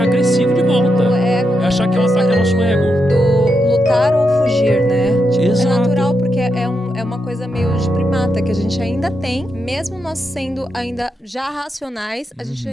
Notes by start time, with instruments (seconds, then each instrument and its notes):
Already playing: harp B3 C#4, string section F#4
0.05 harp B2, string section D#3 B3, vibraphone B4
0.42 harp F#3
0.81 harp D#4
1.19 harp F#3
1.58 harp F#4 F#5
1.94 harp F#3 D#5, vibraphone B4
2.32 harp F#2, vibraphone A#4
2.71 harp C#3, vibraphone G#4
3.10 harp A#2, vibraphone B4
3.47 vibraphone C#5
3.86 harp F#4, vibraphone D#5
4.28 harp C#4
4.46 vibraphone C#5
4.67 harp B2, vibraphone B4
5.11 harp F#3
5.56 harp B3
6.51 harp F#4
7.05 harp D#4
7.52 harp B1 F#2
7.61 harp D#3 B3
7.69 harp F#4 B4